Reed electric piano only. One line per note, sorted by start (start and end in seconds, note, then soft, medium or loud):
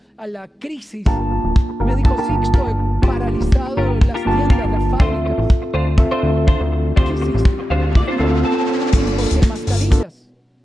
1.06 2.02 A#3 medium
1.06 2.02 D4 medium
1.06 2.02 F4 medium
1.06 2.03 A5 medium
2.04 3.00 A#3 medium
2.04 3.00 D4 medium
2.04 3.01 F4 medium
2.04 3.01 A5 medium
3.02 4.23 A#3 medium
3.02 4.23 D4 medium
3.02 4.23 F4 medium
3.02 4.24 G4 medium
4.25 4.97 A#3 medium
4.25 4.97 D4 medium
4.25 4.97 F4 medium
4.25 4.98 A5 loud
4.99 5.95 C4 medium
4.99 5.96 F4 medium
4.99 5.96 A4 medium
4.99 5.96 E5 medium
5.97 6.93 C4 medium
5.97 6.94 F4 medium
5.97 6.94 A4 medium
5.97 6.94 E5 medium
6.96 8.16 C4 medium
6.96 8.17 F4 medium
6.96 8.17 G4 medium
8.18 8.90 C4 medium
8.18 8.91 F4 medium
8.18 8.91 A4 medium
8.92 9.88 A#3 medium
8.92 9.89 D4 medium
8.92 9.89 F4 medium
8.92 9.90 A4 medium
9.90 10.03 A#3 medium
9.90 10.03 D4 medium
9.90 10.03 F4 medium
9.90 10.03 A4 medium